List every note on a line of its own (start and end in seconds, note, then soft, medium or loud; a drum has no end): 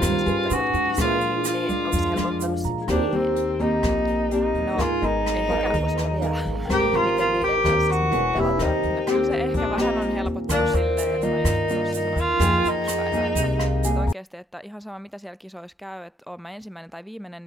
0.00 0.24 G2 medium
0.00 0.48 G2 medium
0.00 0.22 D#3 medium
0.00 0.22 A#3 medium
0.00 0.23 C4 medium
0.00 0.46 D#4 medium
0.00 0.54 F4 loud
0.00 0.46 G4 medium
0.00 0.47 A#4 medium
0.00 0.48 C5 medium
0.00 0.49 G5 medium
0.00 kick medium
0.00 cross-stick medium
0.00 closed hi-hat soft
0.00 shaker medium
0.26 0.49 G2 medium
0.26 0.94 C#4 medium
0.26 0.94 G#4 medium
0.26 0.94 B4 medium
0.26 closed hi-hat soft
0.26 shaker soft
0.50 0.73 A2 medium
0.50 0.98 C#4 soft
0.50 0.99 D#4 medium
0.50 0.99 F#4 loud
0.50 0.99 B4 soft
0.50 0.99 G#5 soft
0.50 closed hi-hat soft
0.50 shaker medium
0.74 0.96 G#2 medium
0.74 kick soft
0.74 closed hi-hat soft
0.74 shaker soft
0.96 1.89 A#2 loud
0.96 1.91 A#2 medium
0.96 1.46 G#3 medium
0.96 2.83 D4 medium
0.96 2.61 D4 medium
0.96 1.46 D4 medium
0.96 2.85 G#4 soft
0.96 kick medium
0.96 cross-stick medium
0.96 closed hi-hat soft
0.96 shaker medium
1.00 1.46 F4 medium
1.00 1.44 F4 medium
1.00 2.86 A#4 soft
1.00 2.41 F5 medium
1.21 closed hi-hat soft
1.21 shaker soft
1.45 2.61 F4 medium
1.45 cross-stick medium
1.45 closed hi-hat soft
1.45 shaker medium
1.69 2.13 G#3 medium
1.69 2.13 D4 medium
1.69 2.13 F4 medium
1.69 kick soft
1.69 closed hi-hat soft
1.69 shaker soft
1.92 2.15 F2 medium
1.92 2.85 F3 soft
1.92 kick medium
1.92 closed hi-hat soft
1.92 shaker medium
2.15 2.62 F2 medium
2.15 2.84 G#3 medium
2.15 2.84 D4 medium
2.15 2.84 F4 medium
2.15 cross-stick medium
2.15 closed hi-hat soft
2.15 shaker soft
2.41 2.64 F5 soft
2.41 closed hi-hat soft
2.41 shaker medium
2.64 2.87 A#2 medium
2.64 2.87 A#5 medium
2.64 kick soft
2.64 closed hi-hat soft
2.64 shaker soft
2.82 2.89 G#4 medium
2.87 3.11 D#2 medium
2.87 3.81 D#3 soft
2.87 3.02 A#3 soft
2.87 3.02 C4 medium
2.87 3.17 D4 medium
2.87 4.73 D#4 soft
2.87 3.02 G4 medium
2.87 4.76 G4 medium
2.87 4.75 A#4 soft
2.87 4.77 C5 soft
2.87 kick medium
2.87 cross-stick medium
2.87 closed hi-hat soft
2.93 4.77 G5 medium
3.12 3.80 D#2 medium
3.12 3.56 A#3 soft
3.12 3.56 C4 medium
3.12 3.63 C4 medium
3.12 3.56 G4 medium
3.12 closed hi-hat soft
3.36 closed hi-hat soft
3.59 4.27 A#3 medium
3.59 4.28 C4 medium
3.59 4.32 D#4 medium
3.59 4.28 G4 medium
3.59 kick soft
3.59 closed hi-hat soft
3.83 4.51 A#1 medium
3.83 4.77 A#2 medium
3.83 kick medium
3.83 cross-stick medium
3.83 closed hi-hat soft
4.07 closed hi-hat soft
4.31 4.77 A#3 medium
4.31 4.77 C4 medium
4.31 4.82 D#4 medium
4.31 4.77 G4 medium
4.31 closed hi-hat soft
4.55 4.77 D#2 medium
4.55 kick soft
4.55 closed hi-hat soft
4.74 5.71 G#3 soft
4.74 4.92 B3 soft
4.74 6.63 D#4 soft
4.74 4.93 D#4 medium
4.74 6.75 G#4 medium
4.74 6.64 A#4 soft
4.78 5.01 G#1 medium
4.78 5.06 F4 loud
4.78 4.93 A#4 medium
4.78 6.66 G#5 medium
4.78 kick medium
4.78 cross-stick medium
4.78 closed hi-hat soft
5.02 5.70 G#1 medium
5.02 5.46 B3 medium
5.02 5.46 D#4 medium
5.02 6.47 D#4 loud
5.02 5.46 A#4 medium
5.02 closed hi-hat soft
5.26 cross-stick medium
5.26 closed hi-hat soft
5.48 6.17 B3 medium
5.48 6.17 D#4 medium
5.48 6.17 A#4 medium
5.48 kick soft
5.48 closed hi-hat soft
5.73 6.41 D#2 medium
5.73 6.66 D#3 medium
5.73 kick medium
5.73 closed hi-hat soft
5.97 6.20 A#5 soft
5.97 cross-stick medium
5.97 closed hi-hat soft
6.22 6.54 B3 medium
6.22 6.54 D#4 medium
6.22 6.54 A#4 medium
6.22 6.66 F5 medium
6.22 closed hi-hat soft
6.45 6.68 G#1 medium
6.45 kick soft
6.45 closed hi-hat soft
6.65 6.92 G#1 medium
6.65 7.62 G#3 soft
6.65 6.83 C4 soft
6.65 6.83 G4 medium
6.65 8.09 A#4 soft
6.65 8.07 G5 soft
6.65 kick medium
6.70 6.97 G4 loud
6.70 6.84 A#4 medium
6.70 8.17 A#4 loud
6.70 8.10 C5 soft
6.70 8.11 A#5 medium
6.70 cross-stick medium
6.70 closed hi-hat soft
6.92 7.61 G#1 medium
6.92 7.60 C4 medium
6.92 7.61 G4 medium
6.92 7.61 A#4 medium
6.92 closed hi-hat soft
6.96 7.18 F4 medium
7.18 7.40 F4 medium
7.18 closed hi-hat soft
7.41 7.92 G4 loud
7.41 kick soft
7.41 closed hi-hat soft
7.64 8.09 D#2 medium
7.64 8.10 D#3 medium
7.64 8.10 C4 medium
7.64 8.10 G4 medium
7.64 8.10 A#4 medium
7.64 kick medium
7.64 cross-stick medium
7.64 closed hi-hat soft
7.89 8.41 F#4 loud
7.89 closed hi-hat soft
8.11 8.34 E1 medium
8.11 8.32 B3 medium
8.11 8.33 C#4 medium
8.11 8.59 E4 soft
8.11 8.33 G#4 medium
8.11 8.59 B4 soft
8.11 8.56 B4 medium
8.11 8.60 C#5 soft
8.11 8.61 G#5 medium
8.11 closed hi-hat soft
8.35 8.58 E1 medium
8.35 9.03 A#3 medium
8.35 9.04 C4 medium
8.35 8.64 E4 medium
8.35 9.04 G4 medium
8.35 kick soft
8.35 closed hi-hat soft
8.57 8.82 D#2 medium
8.57 9.52 D#3 soft
8.57 10.45 D#4 soft
8.57 10.22 G4 medium
8.57 10.46 A#4 soft
8.57 kick medium
8.57 cross-stick medium
8.57 closed hi-hat soft
8.61 9.09 D#4 medium
8.61 10.47 C5 soft
8.61 10.48 G5 medium
8.83 9.51 D#2 medium
8.83 closed hi-hat soft
9.07 9.75 A#3 soft
9.07 9.75 C4 medium
9.07 9.53 C4 medium
9.07 9.75 G4 medium
9.07 cross-stick medium
9.07 closed hi-hat soft
9.30 kick soft
9.30 closed hi-hat soft
9.54 10.22 A#1 medium
9.54 10.47 A#2 medium
9.54 9.78 D4 medium
9.54 kick medium
9.54 closed hi-hat soft
9.77 10.48 A#3 medium
9.77 10.48 C4 medium
9.77 10.24 D#4 medium
9.77 10.48 G4 medium
9.77 cross-stick medium
9.77 closed hi-hat soft
10.01 closed hi-hat soft
10.25 10.48 D#2 medium
10.25 kick soft
10.25 closed hi-hat soft
10.49 10.72 D#2 medium
10.49 11.43 D#3 soft
10.49 11.18 A#3 soft
10.49 11.18 D4 medium
10.49 10.76 D4 medium
10.49 11.18 F4 medium
10.49 12.36 A#4 soft
10.49 12.47 A#4 loud
10.49 12.38 D5 soft
10.49 kick medium
10.49 cross-stick medium
10.49 closed hi-hat soft
10.49 shaker medium
10.53 12.38 F5 medium
10.73 11.41 D#2 medium
10.73 11.25 C4 medium
10.73 closed hi-hat soft
10.73 shaker soft
10.97 closed hi-hat soft
10.97 shaker medium
11.21 11.66 A#3 medium
11.21 11.94 D#4 medium
11.21 11.66 F4 medium
11.21 kick soft
11.21 closed hi-hat soft
11.21 shaker soft
11.44 12.13 G2 medium
11.44 12.38 D#3 medium
11.44 kick medium
11.44 cross-stick medium
11.44 closed hi-hat soft
11.44 shaker medium
11.68 12.37 A#3 medium
11.68 12.37 D4 medium
11.68 12.38 F4 medium
11.68 closed hi-hat soft
11.68 shaker soft
11.92 12.21 D#4 medium
11.92 closed hi-hat soft
11.92 shaker medium
12.16 12.39 D#2 medium
12.16 kick soft
12.16 closed hi-hat soft
12.16 shaker soft
12.20 12.70 F4 loud
12.37 12.62 F2 medium
12.37 13.33 F3 medium
12.37 12.88 A#3 soft
12.37 14.13 D#4 soft
12.37 12.88 D#4 medium
12.37 14.13 G#4 soft
12.37 12.88 G#4 medium
12.37 14.13 G#4 medium
12.37 14.13 A#4 soft
12.37 kick medium
12.37 cross-stick medium
12.37 closed hi-hat soft
12.42 14.13 G5 medium
12.42 shaker medium
12.64 closed hi-hat soft
12.64 shaker soft
12.69 14.09 D#4 loud
12.88 cross-stick medium
12.88 closed hi-hat soft
12.88 shaker medium
13.12 13.80 A#3 medium
13.12 13.80 D#4 medium
13.12 13.81 G#4 medium
13.12 kick soft
13.12 closed hi-hat soft
13.12 shaker soft
13.35 14.03 C2 medium
13.35 14.13 C3 medium
13.35 kick medium
13.35 closed hi-hat soft
13.35 shaker medium
13.59 13.81 F5 soft
13.59 cross-stick medium
13.59 closed hi-hat soft
13.59 shaker soft
13.83 14.13 A#3 medium
13.83 14.13 D#4 medium
13.83 14.13 G#4 medium
13.83 14.06 G#5 medium
13.83 closed hi-hat soft
13.83 shaker medium
14.07 14.13 F2 medium
14.07 14.13 A#5 soft
14.07 kick soft
14.07 closed hi-hat soft
14.07 shaker soft